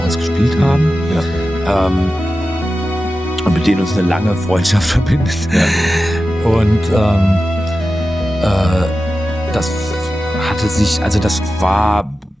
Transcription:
Already playing: E3 F#3 B3 E4 G#4 E5 F#5 B5 E6
0.06 E2 E3 G#4
0.28 B3 E4
0.49 E3 B3
0.70 B3 G#4
0.91 E3 F#3 E5
1.12 B3 E4
1.33 C#2 E3 B3 G#4
1.55 B3
1.75 D#2 C#3 F#4 B4 F#5 C#6 D#6
1.98 D#5
2.18 B3 C#4 E4
2.40 D#4 B4
2.61 F#3 B3 F#4
2.83 D#4
3.04 B3 C#4
3.24 D#4
3.46 D#3 B3 B4 D#5
3.68 D#4
3.90 F#2 B3 C#4
4.11 D#4 B4
4.34 F#3 B3
4.55 D#4
4.77 D#2 B3 C#4
4.98 D#4
5.20 E2 E3 G#4 E5 B5
5.42 B3 F#4
5.63 E3 B3 G#4
5.85 E2 B3 G#4
6.05 E3 F#3
6.27 B3 F#4
6.49 E2 E3 B3
6.71 B3 F#4
6.92 E2 E3 G#4 E5
7.14 B3 F#4
7.36 E3 B3
7.58 B3 G#4
7.79 E3 F#3 D#5
8.00 B3 F#4
8.20 C#2 E3 B3
8.42 B3 F#4
8.63 D#2 D#3 B4 C#5 F#5 D#6
8.85 D#4
9.07 B3 C#4
9.28 D#4 B4
9.48 F#3 F#4
9.52 B4
9.69 D#4
9.90 F#4 B4
10.12 D#4
10.34 D#3 B3 B4
10.55 D#4
10.76 D#2 B3 C#4
10.97 D#4 B4
11.18 F#3 F#4 G#5
11.39 D#4
11.60 D#2 C#4 F#4
11.82 D#4

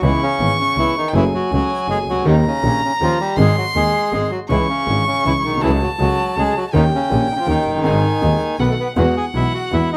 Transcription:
0.01 C#2 C#3 E3 B3 C#4 E4 G#4 C#6
0.22 C#3 C#4
0.39 G#1 G#2 E3 B3 C#4 E4 G#4
0.60 C#3 C#4
0.76 C#2 C#3 E3 B3 C#4 E4 G#4
0.97 D#3 D#4
1.08 G5
1.14 F#1 F#2 E3 F#3 A3 C#4 E4 F#4 G#4 G#5
1.34 F#3 F#4
1.51 C#2 C#3 F#3 A3 C#4 F#4 G#4
1.88 F#1 F#2 F#3 G#3 A3 C#4 F#4 G#4
2.07 C#2 F#3 F#4
2.12 C2
2.16 C#2
2.21 D2
2.25 D#2 D#3 A#3 C#4 D#4 G4 A#5
2.47 C#3 C#4
2.63 A#1 A#2 C#3 D#3 A#3 C#4 D#4 G4
2.84 C#3 C#4
3.00 D#2 D#3 F3 A#3 C#4 D#4 F4 G4
3.20 G3 G4
3.37 G#1 G#2 D#3 G#3 C4 D#4 G#4 C6
3.57 F#3 F#4
3.74 D#1 D#2 D#3 G#3 C4 D#4 G#4
4.12 G#1 G#2 D#3 G#3 C4 D#4 G#4
4.30 F#3 F#4
4.48 C#2 C#3 E3 G#3 C#4 E4 G#4 C#6
4.68 C#3 C#4
4.86 G#1 G#2 E3 G#3 C#4 E4 G#4
5.06 C#3 C#4
5.24 C#2 C#3 E3 G#3 C#4 E4 G#4
5.38 E4
5.44 B1 D#3 D#4
5.48 A#1
5.53 B1
5.57 C2 A5
5.61 C#2 C#3 E3 F#3 A3 C#4 E4 F#4 G#4
5.81 F#3 F#4
5.98 C#2 C#3 F#3 A3 C#4 F#4 G#4
6.36 C#2 C#3 F#3 G#3 A3 C#4 F#4 G#4
6.56 F#3 F#4
6.73 D#2 D#3 A#3 C#4 D#4 G4 G5
6.94 C#3 C#4
7.10 A#1 A#2 D#3 A#3 C#4 D#4 G4
7.30 C#3 C#4 D#4
7.35 C#3 C#4
7.39 F3 F4
7.46 D#2 D#3 A#3 C#4 D#4 G4
7.67 F1 F#1
7.75 F#1
7.79 G1
7.83 G#1 G#2 D#3 G#3 C4 D#4 G#4 G#5
8.21 D#1 D#2 D#3 G#3 C4 D#4 G#4
8.59 B1 B2 D#3 A3 B3 D#4 F#4 A4 B4 F#5
8.70 A3 A4
8.79 B3 B4
8.96 E2 E3 G#3 B3 E4 F#4 G#4 F#5
9.16 G#4 G#5
9.34 B1 B2 E3 G#3 B3 E4 F#4 G#4 E5
9.54 F#4 F#5
9.71 E2 E3 G#3 B3 E4 F#4 G#4 E5
9.93 D#4 D#5

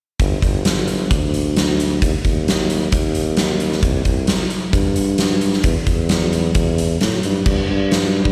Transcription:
0.20 G1, kick, closed hi-hat
0.42 G1, kick, closed hi-hat
0.65 snare, closed hi-hat
0.88 closed hi-hat
1.11 D2, kick, closed hi-hat
1.34 closed hi-hat
1.57 snare, closed hi-hat
1.80 closed hi-hat
2.02 D#2, kick, closed hi-hat
2.25 D#2, kick, closed hi-hat
2.48 snare, closed hi-hat
2.70 closed hi-hat
2.92 D#2, kick, closed hi-hat
3.15 closed hi-hat
3.37 snare, closed hi-hat
3.60 closed hi-hat
3.72 snare
3.83 C2, kick, closed hi-hat
4.05 C2, kick, closed hi-hat
4.27 snare, closed hi-hat
4.50 closed hi-hat
4.73 G2, kick, closed hi-hat
4.96 closed hi-hat
5.18 snare, closed hi-hat
5.41 closed hi-hat
5.53 snare
5.64 E2, kick, closed hi-hat
5.87 E2, kick, closed hi-hat
6.09 snare, closed hi-hat
6.33 closed hi-hat
6.55 E2, kick, closed hi-hat
6.78 closed hi-hat
7.01 A2, snare, closed hi-hat
7.23 G2, closed hi-hat
7.46 G2, kick, crash
7.70 G2
7.91 snare, open hi-hat
8.25 G2, kick

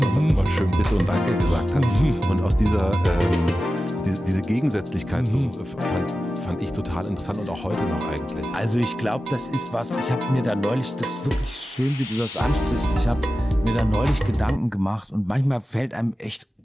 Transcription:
Already playing: F3 A#3 C4 D#4 G4
0.02 D#2, cross-stick, high agogo, shaker
0.17 shaker
0.30 F2, kick, shaker
0.45 F2, high agogo, shaker
0.57 cross-stick, shaker
0.73 D#2, high agogo, shaker
0.85 kick, clap, shaker
1.00 cross-stick, mid tom, shaker
1.10 F3 A#3 C4, open hi-hat, shaker
1.15 D#4 F4
1.28 cross-stick, shaker
1.40 F2, kick, high agogo, shaker
1.56 shaker
1.68 shaker
1.83 cross-stick, high agogo, shaker
1.95 kick, shaker
2.11 shaker
2.22 F2, high agogo, shaker
2.37 shaker
2.50 C2, kick, shaker
2.65 D#2, high agogo, shaker
2.78 shaker
2.93 F2, high agogo, shaker
3.05 D#2 D#4 A4, kick, snare, shaker
3.20 G2 F4 A#4, snare, shaker
3.33 snare, open hi-hat, shaker
3.48 F2 G4 C5, snare, shaker
3.57 C3 F3 A#3, shaker
3.62 D4 D#4 G4
3.76 shaker
3.88 shaker
4.15 shaker
4.31 shaker
4.43 shaker
4.58 shaker
4.70 shaker
4.86 shaker
4.98 shaker
5.13 shaker
5.25 shaker
5.41 shaker
5.53 shaker
5.68 shaker
5.78 C3 F3 A#3, shaker
5.82 D4 D#4 G4
5.96 shaker
6.08 shaker
6.36 shaker
6.51 shaker
6.63 shaker
6.78 shaker
6.91 shaker
7.06 shaker
7.18 shaker
7.34 shaker
7.46 shaker
7.61 shaker
7.70 F3 A3 C4, shaker
7.76 A#3 D#4 G4
7.88 shaker
8.01 high agogo, shaker
8.16 shaker
8.28 shaker
8.43 high agogo
8.56 shaker
8.71 shaker
8.83 high agogo, shaker
8.98 shaker
9.11 shaker
9.26 high agogo, shaker
9.38 shaker
9.53 high agogo, shaker
9.66 shaker
9.81 shaker
9.90 F3 A#3 C4, shaker
9.96 D#4 A4
10.09 shaker
10.21 riser, high agogo, shaker
10.36 shaker
10.49 shaker
10.63 cross-stick, high agogo, shaker
10.76 shaker
10.91 shaker
11.03 cross-stick, high agogo, shaker
11.18 shaker
11.31 kick, snare
12.38 C2 F3 A#3 D4, kick, crash, impact, high agogo, shaker
12.44 D#4 G4
12.56 shaker
12.69 shaker
12.84 A#1, high agogo
12.96 kick, low woodblock, shaker
13.11 C2, shaker
13.23 cross-stick, high agogo, shaker
13.38 A#1, shaker
13.51 kick, shaker
13.67 high agogo, shaker
13.79 A#1, cross-stick, shaker
13.94 high agogo, shaker
14.06 kick, clap, shaker
14.21 cross-stick, mid tom, shaker
14.34 C2, shaker
14.49 cross-stick, shaker

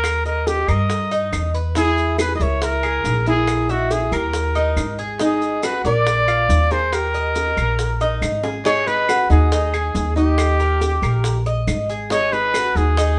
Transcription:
Already playing: D#2 A#4
0.04 high bongo, claves, maracas
0.25 A#4 D#5, high bongo, maracas
0.47 G4, high bongo, maracas
0.68 G2 A#4 D#5, high bongo, claves, maracas
0.90 high bongo, maracas
1.11 D#4, high bongo, maracas
1.32 E2, high bongo, low bongo, claves, maracas
1.54 B4, maracas
1.75 E4 G#4, high bongo, maracas
1.97 high bongo, maracas
2.18 G#4 B4, high bongo, claves, maracas
2.35 B4 D#5
2.40 C#2 A#4 C#5 E5, high bongo, maracas
2.62 E4 A#4, high bongo, maracas
2.83 G#4, high bongo, claves, maracas
3.04 A#1, high bongo, low bongo, maracas
3.26 E4 G#4 A#4, maracas
3.48 high bongo, claves, maracas
3.69 D#4 F#4 E5, high bongo, maracas
3.91 E4 G#4, high bongo, maracas
4.12 D#2 G4 A#4, high bongo, claves, maracas
4.33 high bongo, maracas
4.55 D#4, high bongo, maracas
4.76 G#1, high bongo, low bongo, claves, maracas
4.99 G#4, maracas
5.20 D#4 G#4, high bongo, maracas
5.42 high bongo, maracas
5.63 F#4 G#4 B4, high bongo, claves, maracas
5.84 A#1 A#4 D5, high bongo, maracas
6.07 high bongo, maracas
6.28 F4, high bongo, claves, maracas
6.49 D#2, high bongo, low bongo, maracas
6.71 G#4 A#4 C5, maracas
6.92 G4 A#4, high bongo, claves, maracas
7.14 D#5, high bongo, maracas
7.35 high bongo, maracas
7.57 A#1 A#4, high bongo, claves, maracas
7.79 high bongo, maracas
8.01 D#4, high bongo, maracas
8.22 G#1, high bongo, low bongo, claves, maracas
8.43 G#4, high bongo, maracas
8.65 D#4 G#4 C#5, high bongo, maracas
8.87 G#4 B4, high bongo, maracas
9.09 F#4, high bongo, claves, maracas
9.30 D#2 D#4 G#4, high bongo, maracas
9.52 D#4, high bongo, maracas
9.73 G#4, high bongo, claves, maracas
9.94 D#2, high bongo, low bongo, maracas
10.16 D#4 G4 D#5, maracas
10.38 high bongo, claves, maracas
10.60 A#4, high bongo, maracas
10.81 G4, high bongo, maracas
11.02 A#1 A#4, high bongo, claves, maracas
11.24 high bongo, maracas
11.46 D#5, high bongo, maracas
11.67 G#1, high bongo, low bongo, claves, maracas
11.89 G#4, maracas
12.10 D#4 G#4 C#5, high bongo, maracas
12.32 G#4 B4, high bongo, maracas
12.54 F#4, high bongo, claves, maracas
12.75 D#2 D#4 G#4, high bongo, maracas
12.97 D#4, high bongo, maracas

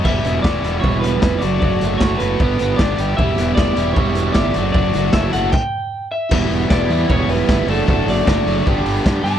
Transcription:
0.05 E1 E2 B2 E3 G3 B3 E4 E5, kick, crash
0.23 E1 B3 E4, closed hi-hat
0.28 E3 G3
0.42 E1 E3 G3 F#4 D5, kick, snare
0.47 B3 E4
0.63 E1 E3 G3 B3 E4, closed hi-hat
0.80 E1 C#5
0.84 E2 B2 E3 G3 B3 E4, kick
1.00 B3 B4, closed hi-hat
1.22 F1 E3 G3 B3 E4, kick, snare
1.39 F#1 D4 F#4 D5, closed hi-hat
1.43 F#3 A3
1.59 F#1 F#3 A3 D4 D5, kick
1.64 F#4
1.81 F#1 A3 D4 F#4, closed hi-hat
1.98 F#1 F#3 C#5, kick, snare
2.02 A3 D4 F#4
2.18 F#1 D4 E4 F#4 B4, closed hi-hat
2.23 A3
2.39 G1 G2 D3 G3 B3 D4 G4, kick
2.59 G1 B3, closed hi-hat
2.76 G1 G3 B3 D4 G4 D5, kick, snare
2.97 G1 G3 B3 D4 G4, closed hi-hat
3.17 E1 E2 B2 E3 G3 E4 G4 E5 F#5, kick
3.37 E1 E3 G3 B3 E4 G4, closed hi-hat
3.55 E1 E3 G3 E4 D5, kick, snare
3.59 G4
3.76 E1 E3 G3 E4 G4, closed hi-hat
3.94 E1 E2 B2 E3 G3 E4 C#5, kick
3.98 G4
4.15 B3, closed hi-hat
4.33 G1 E3 G3 E4 G4 D5, kick, snare
4.53 F#1 F#3 A3 D4 F#4 D5, closed hi-hat
4.72 F#1 F#3 A3 D4 D5, kick
4.76 F#4
4.93 F#1 F#3 A3 D4 F#4, closed hi-hat
5.13 F#1 F#3 A3 D4 E4 F#4 E5, kick, snare
5.33 F#1 A3 D4 F#4 F#5, closed hi-hat
5.52 G5, kick, crash
6.11 E5
6.29 E1 E2 B2 E3 G3 B3 E4 G4 F#5, kick, crash
6.33 E4
6.51 E1, open hi-hat
6.70 E1 E2 B2 E3 G3 B3 E4 D5, kick, snare
6.90 E2 B2 E3 G3 B3 E4, open hi-hat
7.09 E1 E2 B2 E3 G3 B3 E4 C#5, kick
7.28 E1 B4, open hi-hat
7.48 G1 E2 B2 E3 G3 B3 E4, kick, snare
7.67 F#1 F#3 A3 D4 F#4 A4 D5, open hi-hat
7.87 F#1 F#3 A3 D4 F#4 A4, kick
8.06 F#1 D5, open hi-hat
8.26 F#1 F#3 A3 D4 F#4, kick, snare
8.46 F#1 F#3 A3 D4 F#4, open hi-hat
8.65 G1 G2 D3 G3 B3 D4 G4 D5 B5, kick
8.85 G1, open hi-hat
9.05 G2 D3 G3 B3 D4 G4, kick, snare
9.23 G2 D3 G3 B3 D4 G4 A5, snare, open hi-hat

